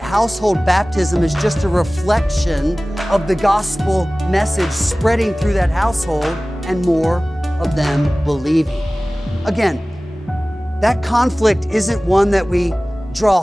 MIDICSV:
0, 0, Header, 1, 7, 480
1, 0, Start_track
1, 0, Tempo, 405405
1, 652, Time_signature, 4, 2, 24, 8
1, 15782, End_track
2, 0, Start_track
2, 0, Title_t, "Felt piano"
2, 0, Program_c, 0, 0
2, 0, Note_on_c, 0, 76, 85
2, 144, Note_off_c, 0, 76, 0
2, 645, Note_on_c, 0, 78, 95
2, 1325, Note_off_c, 0, 78, 0
2, 1369, Note_on_c, 0, 76, 90
2, 1599, Note_off_c, 0, 76, 0
2, 1602, Note_on_c, 0, 74, 89
2, 1835, Note_off_c, 0, 74, 0
2, 1846, Note_on_c, 0, 73, 85
2, 2525, Note_off_c, 0, 73, 0
2, 2571, Note_on_c, 0, 74, 100
2, 3484, Note_off_c, 0, 74, 0
2, 3531, Note_on_c, 0, 76, 89
2, 3983, Note_off_c, 0, 76, 0
2, 4494, Note_on_c, 0, 78, 114
2, 5170, Note_off_c, 0, 78, 0
2, 5211, Note_on_c, 0, 76, 85
2, 6124, Note_off_c, 0, 76, 0
2, 6167, Note_on_c, 0, 74, 82
2, 6398, Note_off_c, 0, 74, 0
2, 6402, Note_on_c, 0, 73, 93
2, 7319, Note_off_c, 0, 73, 0
2, 7373, Note_on_c, 0, 76, 83
2, 7823, Note_off_c, 0, 76, 0
2, 8326, Note_on_c, 0, 78, 97
2, 9006, Note_off_c, 0, 78, 0
2, 9051, Note_on_c, 0, 76, 87
2, 9280, Note_off_c, 0, 76, 0
2, 9285, Note_on_c, 0, 74, 87
2, 9516, Note_off_c, 0, 74, 0
2, 9525, Note_on_c, 0, 73, 85
2, 10205, Note_off_c, 0, 73, 0
2, 10251, Note_on_c, 0, 74, 94
2, 11164, Note_off_c, 0, 74, 0
2, 11216, Note_on_c, 0, 76, 81
2, 11665, Note_off_c, 0, 76, 0
2, 12174, Note_on_c, 0, 78, 100
2, 12850, Note_off_c, 0, 78, 0
2, 12893, Note_on_c, 0, 76, 77
2, 13805, Note_off_c, 0, 76, 0
2, 13850, Note_on_c, 0, 74, 74
2, 14079, Note_off_c, 0, 74, 0
2, 14084, Note_on_c, 0, 73, 90
2, 15001, Note_off_c, 0, 73, 0
2, 15052, Note_on_c, 0, 76, 82
2, 15503, Note_off_c, 0, 76, 0
2, 15782, End_track
3, 0, Start_track
3, 0, Title_t, "Synth pluck"
3, 0, Program_c, 1, 84
3, 0, Note_on_c, 1, 57, 75
3, 0, Note_on_c, 1, 61, 79
3, 0, Note_on_c, 1, 66, 98
3, 156, Note_off_c, 1, 66, 0
3, 171, Note_on_c, 1, 66, 100
3, 411, Note_off_c, 1, 61, 0
3, 649, Note_off_c, 1, 57, 0
3, 651, Note_off_c, 1, 66, 0
3, 652, Note_on_c, 1, 50, 75
3, 1122, Note_on_c, 1, 62, 85
3, 1356, Note_off_c, 1, 50, 0
3, 1370, Note_on_c, 1, 50, 79
3, 1604, Note_on_c, 1, 66, 99
3, 1834, Note_off_c, 1, 62, 0
3, 1848, Note_on_c, 1, 62, 77
3, 2078, Note_off_c, 1, 50, 0
3, 2092, Note_on_c, 1, 50, 72
3, 2320, Note_off_c, 1, 66, 0
3, 2334, Note_on_c, 1, 66, 100
3, 2570, Note_off_c, 1, 62, 0
3, 2572, Note_off_c, 1, 50, 0
3, 2573, Note_off_c, 1, 66, 0
3, 2576, Note_on_c, 1, 64, 101
3, 2808, Note_on_c, 1, 62, 81
3, 3049, Note_on_c, 1, 52, 81
3, 3273, Note_off_c, 1, 64, 0
3, 3287, Note_on_c, 1, 64, 94
3, 4000, Note_off_c, 1, 64, 0
3, 4014, Note_on_c, 1, 64, 100
3, 4250, Note_off_c, 1, 62, 0
3, 4487, Note_on_c, 1, 50, 77
3, 4491, Note_off_c, 1, 52, 0
3, 4493, Note_off_c, 1, 64, 0
3, 4972, Note_on_c, 1, 62, 86
3, 5198, Note_off_c, 1, 50, 0
3, 5212, Note_on_c, 1, 50, 81
3, 5455, Note_on_c, 1, 66, 96
3, 5676, Note_off_c, 1, 62, 0
3, 5690, Note_on_c, 1, 62, 82
3, 5915, Note_off_c, 1, 50, 0
3, 5929, Note_on_c, 1, 50, 74
3, 6162, Note_off_c, 1, 66, 0
3, 6176, Note_on_c, 1, 66, 97
3, 6398, Note_off_c, 1, 66, 0
3, 6410, Note_off_c, 1, 50, 0
3, 6411, Note_off_c, 1, 62, 0
3, 6413, Note_on_c, 1, 66, 98
3, 6652, Note_on_c, 1, 61, 79
3, 6888, Note_on_c, 1, 57, 71
3, 7120, Note_off_c, 1, 66, 0
3, 7135, Note_on_c, 1, 66, 96
3, 7837, Note_off_c, 1, 66, 0
3, 7852, Note_on_c, 1, 66, 105
3, 8092, Note_off_c, 1, 61, 0
3, 8330, Note_off_c, 1, 57, 0
3, 8332, Note_off_c, 1, 66, 0
3, 8334, Note_on_c, 1, 50, 73
3, 8803, Note_on_c, 1, 62, 86
3, 9037, Note_off_c, 1, 50, 0
3, 9051, Note_on_c, 1, 50, 80
3, 9286, Note_on_c, 1, 66, 94
3, 9513, Note_off_c, 1, 62, 0
3, 9528, Note_on_c, 1, 62, 77
3, 9758, Note_off_c, 1, 50, 0
3, 9772, Note_on_c, 1, 50, 74
3, 10002, Note_off_c, 1, 66, 0
3, 10016, Note_on_c, 1, 66, 98
3, 10250, Note_off_c, 1, 62, 0
3, 10252, Note_off_c, 1, 50, 0
3, 10254, Note_off_c, 1, 66, 0
3, 15782, End_track
4, 0, Start_track
4, 0, Title_t, "Analog synth pad"
4, 0, Program_c, 2, 89
4, 0, Note_on_c, 2, 49, 91
4, 0, Note_on_c, 2, 57, 80
4, 0, Note_on_c, 2, 59, 80
4, 0, Note_on_c, 2, 66, 99
4, 632, Note_off_c, 2, 49, 0
4, 632, Note_off_c, 2, 59, 0
4, 648, Note_on_c, 2, 50, 86
4, 648, Note_on_c, 2, 73, 78
4, 2524, Note_off_c, 2, 66, 0
4, 2525, Note_off_c, 2, 57, 0
4, 2551, Note_off_c, 2, 73, 0
4, 2571, Note_on_c, 2, 56, 80
4, 2571, Note_on_c, 2, 64, 81
4, 2571, Note_on_c, 2, 66, 94
4, 4472, Note_off_c, 2, 56, 0
4, 4472, Note_off_c, 2, 64, 0
4, 4489, Note_on_c, 2, 57, 78
4, 4490, Note_on_c, 2, 73, 81
4, 6363, Note_off_c, 2, 50, 0
4, 6373, Note_off_c, 2, 66, 0
4, 6392, Note_off_c, 2, 73, 0
4, 6409, Note_on_c, 2, 49, 88
4, 6411, Note_on_c, 2, 59, 78
4, 6411, Note_on_c, 2, 66, 93
4, 8311, Note_off_c, 2, 49, 0
4, 8312, Note_off_c, 2, 59, 0
4, 8332, Note_on_c, 2, 50, 85
4, 8332, Note_on_c, 2, 73, 78
4, 10203, Note_off_c, 2, 57, 0
4, 10213, Note_off_c, 2, 66, 0
4, 10233, Note_off_c, 2, 50, 0
4, 10233, Note_off_c, 2, 73, 0
4, 10251, Note_on_c, 2, 56, 75
4, 10251, Note_on_c, 2, 64, 74
4, 10252, Note_on_c, 2, 50, 80
4, 10252, Note_on_c, 2, 66, 92
4, 12152, Note_off_c, 2, 56, 0
4, 12152, Note_off_c, 2, 64, 0
4, 12172, Note_on_c, 2, 61, 78
4, 12174, Note_on_c, 2, 57, 77
4, 14054, Note_off_c, 2, 50, 0
4, 14073, Note_off_c, 2, 61, 0
4, 14088, Note_on_c, 2, 49, 87
4, 14089, Note_on_c, 2, 59, 74
4, 15782, Note_off_c, 2, 49, 0
4, 15782, Note_off_c, 2, 57, 0
4, 15782, Note_off_c, 2, 59, 0
4, 15782, Note_off_c, 2, 66, 0
4, 15782, End_track
5, 0, Start_track
5, 0, Title_t, "808-style bass"
5, 0, Program_c, 3, 38
5, 0, Note_on_c, 3, 33, 107
5, 603, Note_off_c, 3, 33, 0
5, 651, Note_on_c, 3, 38, 113
5, 1343, Note_off_c, 3, 38, 0
5, 1370, Note_on_c, 3, 50, 100
5, 1832, Note_off_c, 3, 50, 0
5, 1851, Note_on_c, 3, 38, 102
5, 2082, Note_off_c, 3, 38, 0
5, 2092, Note_on_c, 3, 38, 115
5, 2553, Note_off_c, 3, 38, 0
5, 2571, Note_on_c, 3, 28, 116
5, 2802, Note_off_c, 3, 28, 0
5, 2808, Note_on_c, 3, 28, 106
5, 4442, Note_off_c, 3, 28, 0
5, 4490, Note_on_c, 3, 38, 117
5, 5644, Note_off_c, 3, 38, 0
5, 5691, Note_on_c, 3, 38, 108
5, 5922, Note_off_c, 3, 38, 0
5, 5932, Note_on_c, 3, 38, 120
5, 6163, Note_off_c, 3, 38, 0
5, 6412, Note_on_c, 3, 33, 117
5, 6642, Note_off_c, 3, 33, 0
5, 6649, Note_on_c, 3, 33, 108
5, 8283, Note_off_c, 3, 33, 0
5, 8332, Note_on_c, 3, 38, 120
5, 9023, Note_off_c, 3, 38, 0
5, 9052, Note_on_c, 3, 50, 105
5, 9513, Note_off_c, 3, 50, 0
5, 9532, Note_on_c, 3, 38, 107
5, 9763, Note_off_c, 3, 38, 0
5, 10251, Note_on_c, 3, 28, 113
5, 10482, Note_off_c, 3, 28, 0
5, 10491, Note_on_c, 3, 28, 105
5, 10952, Note_off_c, 3, 28, 0
5, 10969, Note_on_c, 3, 40, 101
5, 12123, Note_off_c, 3, 40, 0
5, 12170, Note_on_c, 3, 38, 109
5, 12862, Note_off_c, 3, 38, 0
5, 12890, Note_on_c, 3, 38, 104
5, 13582, Note_off_c, 3, 38, 0
5, 13611, Note_on_c, 3, 38, 107
5, 13842, Note_off_c, 3, 38, 0
5, 14091, Note_on_c, 3, 33, 115
5, 14322, Note_off_c, 3, 33, 0
5, 14332, Note_on_c, 3, 33, 103
5, 14793, Note_off_c, 3, 33, 0
5, 14811, Note_on_c, 3, 33, 102
5, 15782, Note_off_c, 3, 33, 0
5, 15782, End_track
6, 0, Start_track
6, 0, Title_t, "Downlifter"
6, 0, Program_c, 4, 103
6, 10253, Note_on_c, 4, 60, 80
6, 14092, Note_off_c, 4, 60, 0
6, 15782, End_track
7, 0, Start_track
7, 0, Title_t, "Drums"
7, 169, Note_on_c, 9, 42, 77
7, 287, Note_off_c, 9, 42, 0
7, 412, Note_on_c, 9, 42, 85
7, 530, Note_off_c, 9, 42, 0
7, 1370, Note_on_c, 9, 36, 93
7, 1489, Note_off_c, 9, 36, 0
7, 1615, Note_on_c, 9, 39, 127
7, 1734, Note_off_c, 9, 39, 0
7, 1851, Note_on_c, 9, 36, 99
7, 1969, Note_off_c, 9, 36, 0
7, 2571, Note_on_c, 9, 36, 114
7, 2571, Note_on_c, 9, 42, 81
7, 2689, Note_off_c, 9, 36, 0
7, 2690, Note_off_c, 9, 42, 0
7, 2808, Note_on_c, 9, 36, 95
7, 2926, Note_off_c, 9, 36, 0
7, 3048, Note_on_c, 9, 42, 75
7, 3166, Note_off_c, 9, 42, 0
7, 3291, Note_on_c, 9, 42, 74
7, 3409, Note_off_c, 9, 42, 0
7, 3527, Note_on_c, 9, 42, 84
7, 3535, Note_on_c, 9, 39, 126
7, 3645, Note_off_c, 9, 42, 0
7, 3654, Note_off_c, 9, 39, 0
7, 4008, Note_on_c, 9, 42, 78
7, 4126, Note_off_c, 9, 42, 0
7, 4251, Note_on_c, 9, 42, 86
7, 4369, Note_off_c, 9, 42, 0
7, 4490, Note_on_c, 9, 42, 75
7, 4609, Note_off_c, 9, 42, 0
7, 4968, Note_on_c, 9, 42, 75
7, 5086, Note_off_c, 9, 42, 0
7, 5210, Note_on_c, 9, 42, 73
7, 5328, Note_off_c, 9, 42, 0
7, 5447, Note_on_c, 9, 42, 84
7, 5456, Note_on_c, 9, 39, 127
7, 5566, Note_off_c, 9, 42, 0
7, 5574, Note_off_c, 9, 39, 0
7, 5692, Note_on_c, 9, 36, 94
7, 5810, Note_off_c, 9, 36, 0
7, 5816, Note_on_c, 9, 37, 97
7, 5930, Note_on_c, 9, 42, 77
7, 5934, Note_off_c, 9, 37, 0
7, 6049, Note_off_c, 9, 42, 0
7, 6172, Note_on_c, 9, 42, 84
7, 6291, Note_off_c, 9, 42, 0
7, 6412, Note_on_c, 9, 36, 112
7, 6412, Note_on_c, 9, 42, 78
7, 6530, Note_off_c, 9, 36, 0
7, 6530, Note_off_c, 9, 42, 0
7, 6649, Note_on_c, 9, 36, 95
7, 6767, Note_off_c, 9, 36, 0
7, 6889, Note_on_c, 9, 42, 76
7, 7008, Note_off_c, 9, 42, 0
7, 7132, Note_on_c, 9, 42, 72
7, 7251, Note_off_c, 9, 42, 0
7, 7369, Note_on_c, 9, 42, 83
7, 7377, Note_on_c, 9, 39, 127
7, 7487, Note_off_c, 9, 42, 0
7, 7496, Note_off_c, 9, 39, 0
7, 7850, Note_on_c, 9, 42, 78
7, 7968, Note_off_c, 9, 42, 0
7, 8093, Note_on_c, 9, 42, 85
7, 8212, Note_off_c, 9, 42, 0
7, 8332, Note_on_c, 9, 42, 78
7, 8451, Note_off_c, 9, 42, 0
7, 8810, Note_on_c, 9, 42, 78
7, 8928, Note_off_c, 9, 42, 0
7, 9052, Note_on_c, 9, 36, 92
7, 9053, Note_on_c, 9, 42, 74
7, 9133, Note_off_c, 9, 42, 0
7, 9133, Note_on_c, 9, 42, 59
7, 9170, Note_off_c, 9, 36, 0
7, 9214, Note_off_c, 9, 42, 0
7, 9214, Note_on_c, 9, 42, 44
7, 9289, Note_off_c, 9, 42, 0
7, 9289, Note_on_c, 9, 42, 84
7, 9297, Note_on_c, 9, 39, 127
7, 9408, Note_off_c, 9, 42, 0
7, 9416, Note_off_c, 9, 39, 0
7, 9532, Note_on_c, 9, 36, 101
7, 9651, Note_off_c, 9, 36, 0
7, 15782, End_track
0, 0, End_of_file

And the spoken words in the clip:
household baptism is just a reflection of the gospel message spreading through that household and more of them believing. Again, that conflict isn't one that we draw